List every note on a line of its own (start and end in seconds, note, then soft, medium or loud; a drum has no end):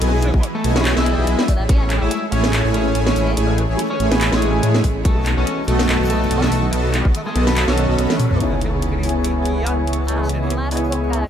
0.00 0.32 B1 loud
0.00 1.45 E3 medium
0.00 5.01 G#3 medium
0.00 0.18 B3 loud
0.00 0.18 E4 medium
0.00 1.44 F#4 medium
0.00 0.18 G#4 medium
0.00 0.18 D#5 medium
0.00 0.18 G#5 loud
0.00 closed hi-hat medium
0.22 closed hi-hat medium
0.34 0.41 B1 loud
0.34 0.43 B3 medium
0.34 0.43 E4 medium
0.34 0.43 G#4 medium
0.34 0.43 D#5 medium
0.34 0.43 G#5 medium
0.34 kick medium
0.43 closed hi-hat medium
0.55 0.71 A3 medium
0.55 0.71 A4 medium
0.64 0.95 B1 loud
0.64 0.94 B3 loud
0.64 0.94 E4 medium
0.64 0.94 G#4 medium
0.64 0.94 D#5 medium
0.64 0.94 G#5 loud
0.64 closed hi-hat medium
0.76 0.92 C#4 medium
0.76 0.92 C#5 medium
0.76 snare medium
0.85 clap loud
0.85 closed hi-hat medium
0.96 1.16 B1 loud
0.96 1.15 B3 medium
0.96 1.62 E4 medium
0.96 1.15 E4 medium
0.96 1.15 G#4 medium
0.96 1.15 D#5 medium
0.96 1.62 E5 medium
0.96 1.15 G#5 loud
0.96 snare medium
1.06 closed hi-hat medium
1.18 1.25 B1 loud
1.18 1.25 B3 medium
1.18 1.25 E4 medium
1.18 1.25 G#4 medium
1.18 1.25 D#5 medium
1.18 1.25 B5 loud
1.27 1.36 B1 loud
1.27 1.38 B3 medium
1.27 1.38 E4 medium
1.27 1.38 G#4 medium
1.27 1.38 D#5 medium
1.27 1.38 B5 medium
1.27 closed hi-hat medium
1.39 snare medium
1.48 8.37 E3 medium
1.48 5.01 C#4 medium
1.48 kick medium
1.48 open hi-hat medium
1.59 1.67 A1 medium
1.59 1.67 A3 medium
1.59 1.67 E4 medium
1.59 1.67 G#4 medium
1.59 1.67 C#5 medium
1.59 1.67 B5 medium
1.69 1.99 A1 loud
1.69 1.86 A3 loud
1.69 1.94 C#4 medium
1.69 1.86 E4 medium
1.69 1.86 G#4 medium
1.69 1.86 C#5 medium
1.69 1.94 C#5 medium
1.69 1.86 G#5 loud
1.69 kick loud
1.69 closed hi-hat medium
1.90 clap medium
1.90 closed hi-hat medium
2.01 2.09 A1 loud
2.01 2.11 A3 medium
2.01 2.25 E4 medium
2.01 2.11 E4 medium
2.01 2.11 G#4 medium
2.01 2.11 C#5 medium
2.01 2.25 E5 medium
2.01 2.11 G#5 medium
2.11 closed hi-hat medium
2.32 2.62 A1 loud
2.32 2.62 A3 loud
2.32 2.66 C#4 medium
2.32 2.62 E4 medium
2.32 2.62 G#4 medium
2.32 2.62 C#5 loud
2.32 2.66 C#5 medium
2.32 2.62 G#5 loud
2.32 closed hi-hat medium
2.44 snare medium
2.53 clap loud
2.53 closed hi-hat medium
2.65 2.93 A1 loud
2.65 2.93 A3 medium
2.65 2.93 E4 medium
2.65 2.93 G#4 medium
2.65 2.93 C#5 medium
2.65 2.93 G#5 loud
2.74 2.99 C#4 medium
2.74 2.99 C#5 medium
2.74 closed hi-hat medium
2.95 3.14 A1 loud
2.95 3.14 A3 medium
2.95 3.14 E4 medium
2.95 3.14 G#4 medium
2.95 3.14 C#5 medium
2.95 3.14 G#5 loud
2.95 closed hi-hat medium
3.06 3.30 C#4 medium
3.06 3.30 C#5 medium
3.06 snare medium
3.16 3.35 A1 loud
3.16 3.27 A3 medium
3.16 3.27 E4 medium
3.16 3.27 G#4 medium
3.16 3.27 C#5 medium
3.16 3.27 B5 medium
3.16 open hi-hat medium
3.37 3.67 A1 loud
3.37 3.53 A3 loud
3.37 3.53 E4 medium
3.37 3.53 G#4 medium
3.37 3.53 C#5 medium
3.37 3.53 G#5 loud
3.37 closed hi-hat medium
3.58 closed hi-hat medium
3.69 3.77 A1 loud
3.69 3.79 A3 medium
3.69 3.79 E4 medium
3.69 3.79 G#4 medium
3.69 3.79 C#5 medium
3.69 3.79 G#5 medium
3.79 closed hi-hat medium
3.90 4.06 C#4 medium
3.90 4.06 C#5 medium
4.00 4.30 A1 loud
4.00 4.30 A3 loud
4.00 4.30 E4 medium
4.00 4.30 G#4 medium
4.00 4.30 C#5 loud
4.00 4.30 G#5 loud
4.00 closed hi-hat medium
4.11 4.27 B3 medium
4.11 4.27 B4 medium
4.11 snare medium
4.21 clap loud
4.21 closed hi-hat medium
4.32 4.61 A1 loud
4.32 4.97 G#3 medium
4.32 4.61 A3 medium
4.32 4.61 E4 medium
4.32 4.61 G#4 medium
4.32 4.97 G#4 medium
4.32 4.61 C#5 medium
4.32 4.61 G#5 loud
4.32 snare medium
4.42 closed hi-hat medium
4.63 4.82 A2 loud
4.63 4.82 A3 medium
4.63 4.82 E4 medium
4.63 4.82 G#4 medium
4.63 4.82 C#5 medium
4.63 4.82 G#5 loud
4.63 closed hi-hat medium
4.74 snare medium
4.84 5.03 A1 loud
4.84 4.95 A3 medium
4.84 4.95 E4 medium
4.84 4.95 G#4 medium
4.84 4.95 C#5 medium
4.84 4.95 B5 medium
4.84 kick medium
4.84 open hi-hat loud
5.05 5.35 B1 loud
5.05 8.37 D#3 medium
5.05 5.30 A3 medium
5.05 5.21 B3 loud
5.05 8.37 B3 medium
5.05 5.21 F#4 medium
5.05 5.21 A4 medium
5.05 5.30 A4 medium
5.05 5.21 D#5 loud
5.05 5.21 A5 loud
5.05 kick loud
5.05 closed hi-hat medium
5.26 clap medium
5.26 closed hi-hat medium
5.37 5.44 B1 loud
5.37 5.46 B3 medium
5.37 5.61 C#4 medium
5.37 5.46 F#4 medium
5.37 5.46 A4 medium
5.37 5.61 C#5 medium
5.37 5.46 D#5 medium
5.37 5.46 A5 medium
5.47 closed hi-hat medium
5.68 5.98 B1 loud
5.68 6.01 A3 medium
5.68 5.98 B3 loud
5.68 5.98 F#4 loud
5.68 5.98 A4 medium
5.68 6.01 A4 medium
5.68 5.98 D#5 loud
5.68 5.98 A5 loud
5.68 closed hi-hat medium
5.79 snare medium
5.89 clap loud
5.89 closed hi-hat medium
6.00 6.29 B1 medium
6.00 6.29 B3 medium
6.00 6.29 F#4 medium
6.00 6.29 A4 medium
6.00 6.29 D#5 medium
6.00 6.28 A5 loud
6.10 6.35 A3 medium
6.10 6.35 A4 medium
6.10 closed hi-hat medium
6.31 6.50 B1 loud
6.31 6.50 B3 loud
6.31 6.50 F#4 medium
6.31 6.50 A4 medium
6.31 6.50 D#5 medium
6.31 6.50 A5 loud
6.31 closed hi-hat medium
6.42 6.66 A3 medium
6.42 6.66 A4 medium
6.42 snare medium
6.52 6.71 B1 loud
6.52 6.63 B3 medium
6.52 6.63 F#4 medium
6.52 6.63 A4 medium
6.52 6.63 D#5 medium
6.52 6.63 C#6 medium
6.52 open hi-hat loud
6.73 7.03 B1 loud
6.73 6.89 B3 loud
6.73 6.89 F#4 medium
6.73 6.89 A4 medium
6.73 6.89 D#5 medium
6.73 6.89 A5 loud
6.73 closed hi-hat medium
6.94 clap medium
6.94 closed hi-hat medium
7.05 7.12 B1 loud
7.05 7.14 B3 medium
7.05 7.14 F#4 medium
7.05 7.14 A4 medium
7.05 7.14 D#5 medium
7.05 7.14 A5 medium
7.05 kick medium
7.15 closed hi-hat medium
7.26 7.42 G#3 medium
7.26 7.42 G#4 medium
7.36 7.66 B1 loud
7.36 7.65 B3 loud
7.36 7.65 F#4 loud
7.36 7.65 A4 medium
7.36 7.65 D#5 medium
7.36 7.65 A5 loud
7.36 closed hi-hat medium
7.47 7.63 B3 medium
7.47 7.63 B4 medium
7.47 snare medium
7.57 clap loud
7.57 closed hi-hat medium
7.68 7.87 B1 loud
7.68 7.87 B3 medium
7.68 8.33 C#4 medium
7.68 7.87 F#4 medium
7.68 7.87 A4 medium
7.68 8.33 C#5 medium
7.68 7.87 D#5 medium
7.68 7.87 A5 loud
7.68 snare medium
7.78 closed hi-hat medium
7.89 7.97 B1 loud
7.89 7.96 B3 medium
7.89 7.96 F#4 medium
7.89 7.96 A4 medium
7.89 7.96 D#5 medium
7.89 7.96 B5 loud
7.99 8.07 B1 loud
7.99 8.09 B3 medium
7.99 8.09 F#4 medium
7.99 8.09 A4 medium
7.99 8.09 D#5 medium
7.99 8.09 B5 medium
7.99 closed hi-hat medium
8.10 snare medium
8.10 high tom medium
8.20 open hi-hat loud
8.20 mid tom medium
8.31 8.39 B1 loud
8.31 8.38 B3 medium
8.31 8.38 F#4 medium
8.31 8.38 A4 medium
8.31 8.38 D#5 medium
8.31 8.38 C#6 medium
8.31 mid tom medium
8.38 11.28 C#2 medium
8.38 11.28 C#3 medium
8.38 11.28 E3 medium
8.38 11.28 B3 medium
8.38 8.57 B3 medium
8.38 11.28 B3 medium
8.38 11.28 D#4 medium
8.38 8.57 E4 medium
8.38 11.28 E4 medium
8.38 8.57 G#4 medium
8.38 11.28 G#4 medium
8.38 8.57 C#5 medium
8.38 11.28 D#5 medium
8.38 8.57 G#5 loud
8.38 closed hi-hat medium
8.38 impact medium
8.43 11.28 C#5 medium
8.61 closed hi-hat medium
8.73 8.82 B3 medium
8.73 8.82 E4 medium
8.73 8.82 G#4 medium
8.73 8.82 C#5 medium
8.73 8.82 G#5 medium
8.82 closed hi-hat medium
9.03 9.33 B3 medium
9.03 9.33 E4 medium
9.03 9.33 G#4 medium
9.03 9.33 C#5 medium
9.03 9.33 G#5 loud
9.03 open hi-hat medium
9.09 closed hi-hat medium
9.24 closed hi-hat medium
9.36 9.64 B3 medium
9.36 9.64 E4 medium
9.36 9.64 G#4 medium
9.36 9.64 C#5 medium
9.36 9.64 G#5 loud
9.45 closed hi-hat medium
9.66 9.85 B3 medium
9.66 9.85 E4 medium
9.66 9.85 G#4 medium
9.66 9.85 C#5 medium
9.66 9.85 G#5 loud
9.66 closed hi-hat medium
9.87 9.98 B3 medium
9.87 9.98 E4 medium
9.87 9.98 G#4 medium
9.87 9.98 C#5 medium
9.87 9.98 C#6 medium
9.87 closed hi-hat soft
9.93 closed hi-hat medium
10.08 10.25 B3 loud
10.08 10.25 E4 medium
10.08 10.25 G#4 medium
10.08 10.25 C#5 medium
10.08 10.25 G#5 loud
10.08 closed hi-hat medium
10.29 closed hi-hat medium
10.41 10.50 B3 medium
10.41 10.50 E4 medium
10.41 10.50 G#4 medium
10.41 10.50 C#5 medium
10.41 10.50 G#5 medium
10.50 closed hi-hat medium
10.71 11.01 B3 loud
10.71 11.01 E4 medium
10.71 11.01 G#4 medium
10.71 11.01 C#5 medium
10.71 11.01 G#5 loud
10.71 open hi-hat medium
10.77 closed hi-hat medium
10.92 closed hi-hat medium
11.03 11.28 B3 medium
11.03 11.28 E4 medium
11.03 11.28 G#4 medium
11.03 11.28 C#5 medium
11.03 11.28 G#5 medium
11.13 closed hi-hat medium